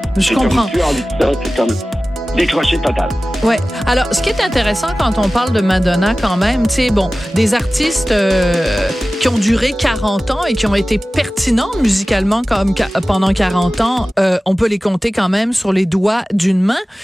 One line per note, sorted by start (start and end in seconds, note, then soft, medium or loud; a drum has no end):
0.00 0.12 F#1 loud
0.00 1.89 F#3 medium
0.00 9.45 B3 medium
0.00 1.89 E4 medium
0.00 0.24 E5 loud
0.00 kick loud
0.00 closed hi-hat medium
0.15 0.24 F#1 medium
0.15 closed hi-hat medium
0.27 0.35 E4 medium
0.27 0.35 F#4 medium
0.27 0.35 B4 medium
0.27 0.52 D#5 loud
0.27 closed hi-hat medium
0.39 0.48 F#1 loud
0.39 0.54 E4 medium
0.39 0.54 F#4 medium
0.39 0.54 B4 medium
0.39 closed hi-hat medium
0.51 0.60 F#1 loud
0.51 1.45 E5 loud
0.51 snare loud
0.51 closed hi-hat medium
0.63 closed hi-hat medium
0.74 0.83 F#1 loud
0.74 0.82 E4 medium
0.74 0.82 F#4 medium
0.74 0.82 B4 medium
0.74 kick loud
0.74 closed hi-hat medium
0.86 0.95 F#1 medium
0.86 1.01 E4 medium
0.86 1.01 F#4 medium
0.86 1.01 B4 medium
0.86 closed hi-hat medium
0.98 closed hi-hat medium
1.10 1.19 F#1 loud
1.10 closed hi-hat medium
1.21 1.30 F#1 loud
1.21 1.29 E4 medium
1.21 1.29 F#4 medium
1.21 1.29 B4 loud
1.21 kick medium
1.21 closed hi-hat medium
1.33 1.48 E4 medium
1.33 1.48 F#4 medium
1.33 1.48 B4 medium
1.33 closed hi-hat medium
1.45 1.54 F#1 loud
1.45 1.70 D#5 loud
1.45 snare loud
1.45 closed hi-hat medium
1.57 closed hi-hat medium
1.69 1.78 F#2 loud
1.69 1.84 E4 medium
1.69 1.84 F#4 medium
1.69 1.84 C#5 medium
1.69 2.63 E5 loud
1.69 open hi-hat medium
1.81 closed hi-hat medium
1.92 2.01 F#1 loud
1.92 9.44 E3 medium
1.92 9.44 E4 medium
1.92 kick loud
1.92 closed hi-hat medium
2.04 2.13 F#1 loud
2.04 closed hi-hat medium
2.16 2.23 E4 medium
2.16 2.23 G#4 medium
2.16 2.23 B4 medium
2.16 closed hi-hat medium
2.28 2.37 F#1 loud
2.28 2.43 E4 medium
2.28 2.43 G#4 medium
2.28 2.43 B4 medium
2.28 closed hi-hat medium
2.40 2.48 F#1 loud
2.40 snare loud
2.40 closed hi-hat medium
2.52 closed hi-hat medium
2.63 2.72 F#1 loud
2.63 2.71 E4 medium
2.63 2.71 G#4 medium
2.63 2.71 B4 medium
2.63 3.36 G#5 loud
2.63 kick loud
2.63 open hi-hat medium
2.75 2.84 F#1 medium
2.75 2.90 E4 medium
2.75 2.90 G#4 medium
2.75 2.90 B4 medium
2.75 closed hi-hat medium
2.87 kick loud
2.87 closed hi-hat medium
2.99 3.08 F#1 loud
2.99 closed hi-hat medium
3.10 3.19 F#1 loud
3.10 3.18 E4 medium
3.10 3.18 G#4 medium
3.10 3.18 B4 medium
3.10 kick medium
3.10 closed hi-hat medium
3.22 3.37 E4 medium
3.22 3.37 G#4 medium
3.22 3.37 B4 medium
3.22 closed hi-hat medium
3.34 3.43 F#1 loud
3.34 3.59 D#5 loud
3.34 snare loud
3.34 closed hi-hat medium
3.46 closed hi-hat medium
3.58 3.67 F#2 loud
3.58 3.72 E4 medium
3.58 3.72 G#4 medium
3.58 3.72 B4 medium
3.58 4.54 E5 loud
3.58 closed hi-hat medium
3.70 closed hi-hat medium
3.81 3.90 F#1 loud
3.81 kick loud
3.81 closed hi-hat medium
3.93 4.02 F#1 loud
3.93 closed hi-hat medium
4.05 4.12 E4 medium
4.05 4.12 G#4 medium
4.05 4.12 C#5 medium
4.05 closed hi-hat medium
4.17 4.26 F#1 loud
4.17 4.32 E4 medium
4.17 4.32 G#4 medium
4.17 4.32 B4 medium
4.17 closed hi-hat medium
4.29 4.38 F#1 loud
4.29 snare loud
4.29 closed hi-hat medium
4.41 closed hi-hat medium
4.52 4.61 F#1 loud
4.52 4.60 E4 medium
4.52 4.60 G#4 medium
4.52 4.60 B4 medium
4.52 5.25 G#5 loud
4.52 kick loud
4.52 open hi-hat medium
4.64 4.73 F#1 medium
4.64 4.79 E4 medium
4.64 4.79 G#4 medium
4.64 4.79 B4 medium
4.64 closed hi-hat medium
4.76 closed hi-hat medium
4.88 4.97 F#1 loud
4.88 closed hi-hat medium
4.99 5.08 F#1 loud
4.99 5.07 E4 medium
4.99 5.07 G#4 medium
4.99 5.07 B4 medium
4.99 kick medium
4.99 closed hi-hat medium
5.11 5.26 E4 medium
5.11 5.26 G#4 medium
5.11 5.26 B4 medium
5.11 closed hi-hat medium
5.23 5.32 F#1 loud
5.23 5.49 B4 loud
5.23 snare loud
5.23 closed hi-hat medium
5.35 closed hi-hat medium
5.47 5.56 F#2 loud
5.47 5.62 E4 medium
5.47 5.62 G#4 medium
5.47 5.62 C#5 medium
5.47 6.43 C#5 loud
5.47 closed hi-hat medium
5.59 closed hi-hat medium
5.71 5.79 F#1 loud
5.71 kick loud
5.71 closed hi-hat medium
5.82 5.91 F#1 loud
5.82 closed hi-hat medium
5.94 6.02 E4 medium
5.94 6.02 G#4 medium
5.94 6.01 B4 medium
5.94 closed hi-hat medium
6.06 6.15 F#1 loud
6.06 6.21 E4 medium
6.06 6.21 G#4 medium
6.06 6.21 B4 medium
6.06 closed hi-hat medium
6.18 6.27 F#1 loud
6.18 snare loud
6.18 closed hi-hat medium
6.30 closed hi-hat medium
6.41 6.50 F#1 loud
6.41 6.49 E4 medium
6.41 6.49 G#4 medium
6.41 6.49 B4 medium
6.41 6.66 D#5 loud
6.41 kick loud
6.41 open hi-hat medium
6.53 6.62 F#1 medium
6.53 6.68 E4 medium
6.53 6.68 G#4 medium
6.53 6.68 B4 medium
6.53 closed hi-hat medium
6.65 7.36 C#5 medium
6.65 kick loud
6.65 closed hi-hat medium
6.77 6.86 F#1 loud
6.77 closed hi-hat medium
6.88 6.97 F#1 loud
6.88 6.96 E4 medium
6.88 6.96 G#4 medium
6.88 6.96 B4 medium
6.88 kick medium
6.88 closed hi-hat medium
7.01 7.15 E4 medium
7.01 7.15 G#4 medium
7.01 7.15 B4 medium
7.01 closed hi-hat medium
7.12 7.21 F#1 loud
7.12 snare loud
7.12 closed hi-hat medium
7.24 closed hi-hat medium
7.36 7.45 F#2 loud
7.36 7.51 E4 medium
7.36 7.51 G#4 medium
7.36 7.51 B4 loud
7.36 closed hi-hat medium
7.48 closed hi-hat soft
7.59 7.68 F#1 loud
7.59 8.97 B4 loud
7.59 kick loud
7.59 snare medium
7.59 closed hi-hat medium
7.71 7.80 F#1 medium
7.71 closed hi-hat medium
7.83 7.91 E4 medium
7.83 7.91 G#4 medium
7.83 7.91 C#5 medium
7.83 snare medium
7.83 closed hi-hat medium
7.95 8.04 F#1 loud
7.95 8.10 E4 medium
7.95 8.10 G#4 medium
7.95 8.10 B4 medium
7.95 closed hi-hat medium
8.07 8.16 F#1 loud
8.07 snare medium
8.07 closed hi-hat medium
8.19 closed hi-hat medium
8.30 8.39 F#1 loud
8.30 8.38 E4 medium
8.30 8.38 G#4 medium
8.30 8.38 B4 loud
8.30 snare medium
8.30 closed hi-hat medium
8.42 8.51 F#1 loud
8.42 8.57 E4 medium
8.42 8.57 G#4 medium
8.42 8.57 B4 medium
8.42 closed hi-hat medium
8.54 snare medium
8.54 closed hi-hat medium
8.66 8.75 F#1 loud
8.66 snare medium
8.66 closed hi-hat medium
8.77 8.86 F#1 loud
8.77 8.85 E4 medium
8.77 8.85 G#4 medium
8.77 8.85 B4 loud
8.77 snare loud
8.77 closed hi-hat medium
8.89 9.04 E4 medium
8.89 9.04 G#4 medium
8.89 9.04 B4 medium
8.89 snare medium
8.89 closed hi-hat medium
9.01 9.10 F#1 loud
9.01 9.45 A4 loud
9.01 snare loud
9.01 closed hi-hat medium
9.13 snare medium
9.13 closed hi-hat medium
9.25 9.34 F#2 loud
9.25 9.39 E4 medium
9.25 9.39 G#4 medium
9.25 9.39 B4 medium
9.25 snare loud
9.25 open hi-hat medium
9.36 snare medium
9.36 closed hi-hat soft
9.48 9.57 F#1 loud
9.48 9.74 C#5 loud
9.48 kick loud
9.48 closed hi-hat medium
9.60 9.69 F#1 medium
9.60 closed hi-hat medium
9.72 9.79 C#4 medium
9.72 9.79 F#4 medium
9.72 9.79 A4 medium
9.72 10.44 B4 loud
9.72 closed hi-hat medium
9.84 9.93 F#1 medium
9.84 9.98 C#4 medium
9.84 9.99 F#4 medium
9.84 9.99 A4 medium
9.84 closed hi-hat soft
9.96 10.05 F#1 loud
9.96 closed hi-hat medium
10.08 closed hi-hat soft
10.19 10.28 F#1 loud
10.19 10.34 C#4 medium
10.19 10.34 F#4 medium
10.19 10.34 A4 medium
10.19 kick medium
10.19 closed hi-hat medium
10.31 10.40 F#1 medium
10.31 closed hi-hat soft
10.43 10.92 A4 medium
10.43 closed hi-hat medium
10.55 10.64 F#1 loud
10.55 closed hi-hat medium
10.66 10.75 F#1 loud
10.66 10.74 C#4 medium
10.66 10.74 F#4 medium
10.66 10.74 A4 medium
10.66 kick medium
10.66 closed hi-hat medium
10.78 10.93 C#4 medium
10.78 10.93 F#4 medium
10.78 10.93 A4 medium
10.78 closed hi-hat soft
10.90 10.99 F#1 loud
10.90 11.15 B4 medium
10.90 closed hi-hat medium
11.02 closed hi-hat medium
11.14 11.23 F#2 medium
11.14 11.28 C#4 medium
11.14 11.28 F#4 medium
11.14 11.28 A4 medium
11.14 12.08 A4 medium
11.14 closed hi-hat medium
11.25 closed hi-hat soft
11.37 11.46 F#1 loud
11.37 kick loud
11.37 closed hi-hat medium
11.49 11.58 F#1 medium
11.49 closed hi-hat medium
11.61 11.68 C#4 medium
11.61 11.68 F#4 medium
11.61 11.68 A4 medium
11.61 closed hi-hat medium
11.73 11.82 F#1 medium
11.73 11.88 C#4 medium
11.73 11.88 F#4 medium
11.73 11.87 A4 medium
11.73 closed hi-hat soft
11.85 11.94 F#1 loud
11.85 snare loud
11.85 closed hi-hat medium
11.97 closed hi-hat soft
12.08 12.17 F#1 medium
12.08 12.23 C#4 medium
12.08 12.23 F#4 medium
12.08 12.23 G#4 medium
12.08 kick medium
12.08 closed hi-hat medium
12.20 12.29 F#1 medium
12.20 closed hi-hat soft
12.32 closed hi-hat medium
12.44 12.53 F#1 medium
12.44 closed hi-hat medium
12.55 12.64 F#1 loud
12.55 12.63 C#4 medium
12.55 12.63 F#4 medium
12.55 12.63 A4 medium
12.55 kick medium
12.55 closed hi-hat medium
12.67 12.82 C#4 medium
12.67 12.82 F#4 medium
12.67 12.82 A4 medium
12.67 closed hi-hat soft
12.79 12.88 F#1 medium
12.79 13.04 F#4 medium
12.79 snare loud
12.79 closed hi-hat medium
12.91 closed hi-hat medium
13.03 13.12 F#2 loud
13.03 13.17 C#4 medium
13.03 13.18 F#4 medium
13.03 13.28 G#4 loud
13.03 13.17 A4 medium
13.03 closed hi-hat medium
13.14 closed hi-hat soft
13.26 13.35 F#1 loud
13.26 13.50 A4 loud
13.26 kick loud
13.26 closed hi-hat medium
13.38 13.47 F#1 medium
13.38 closed hi-hat medium
13.50 13.57 B3 medium
13.50 13.57 E4 medium
13.50 13.57 F#4 medium
13.50 14.13 G#4 loud
13.50 closed hi-hat medium
13.62 13.71 F#1 loud
13.62 13.77 B3 medium
13.62 13.77 E4 medium
13.62 13.77 F#4 medium
13.62 closed hi-hat soft
13.73 13.82 F#1 loud
13.73 snare loud
13.73 closed hi-hat medium
13.86 closed hi-hat soft
13.97 14.06 F#1 medium
13.97 14.12 B3 medium
13.97 14.12 E4 medium
13.97 14.12 F#4 medium
13.97 kick medium
13.97 closed hi-hat medium
14.09 14.13 F#1 medium
14.09 closed hi-hat soft